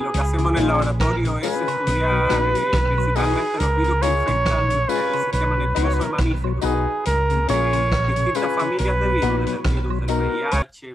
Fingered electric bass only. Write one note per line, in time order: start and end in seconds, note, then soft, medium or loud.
0.14 0.53 C#2 loud
0.58 1.35 A#1 loud
1.87 2.26 B1 loud
2.31 2.53 A#1 medium
2.73 3.34 B1 loud
3.60 4.21 C#2 loud
4.28 4.83 A#1 loud
5.33 5.72 B1 loud
5.77 5.98 C#2 medium
6.19 6.58 B1 loud
6.63 6.85 B1 medium
7.07 7.45 C#2 medium
7.50 8.27 A#1 loud
8.80 9.18 B1 loud
9.23 9.44 A#1 loud
9.65 10.26 B1 medium
10.53 10.62 C#2 loud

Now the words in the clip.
lo que hacemos en el laboratorio es estudiar eh, principalmente los virus que infectan el sistema nervioso de mamíferos. Eh, distintas familias de virus, desde el virus del VIH,